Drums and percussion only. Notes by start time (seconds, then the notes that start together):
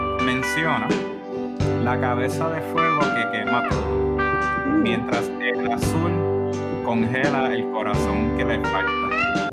0.19 closed hi-hat
0.90 snare, closed hi-hat
1.60 kick, closed hi-hat
2.30 closed hi-hat
3.01 snare, closed hi-hat
3.71 kick, closed hi-hat
4.42 closed hi-hat
5.12 snare, closed hi-hat
5.82 kick, closed hi-hat
6.53 closed hi-hat
7.23 snare, closed hi-hat
7.94 kick, closed hi-hat
8.65 closed hi-hat
9.35 snare, closed hi-hat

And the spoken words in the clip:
menciona la cabeza de fuego que quema todo, mientras el azul congela el corazón que le falta.